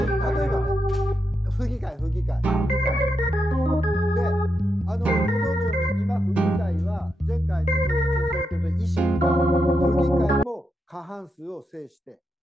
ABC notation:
X:1
M:4/4
L:1/16
Q:"Swing" 1/4=92
K:Fm
V:1 name="Tonewheel organ"
G6 z8 z2 | c d c B A C E A4 z3 c2 | B2 c2 z8 z2 c2 | B2 c2 z4 [F,CDF]6 [A,DFA]2 |]
V:2 name="Hollow-body jazz guitar"
z12 z2 [F,A,EG]2 | z12 z2 [F,A,EG]2 | z6 [F,A,EG]2 z8 | z6 [A,CF]2 z8 |]
V:3 name="Tonewheel organ" clef=bass
B,,,4 G,,,4 A,,,2 A,,,2 B,,,4 | C,,4 E,,4 F,,4 (3G,,2 F,,2 E,,2 | (3A,,2 F,,2 E,,2 G,,4 F,,2 F,,2 E,,4 | D,,2 D,,2 F,,4 E,,4 D,,4 |]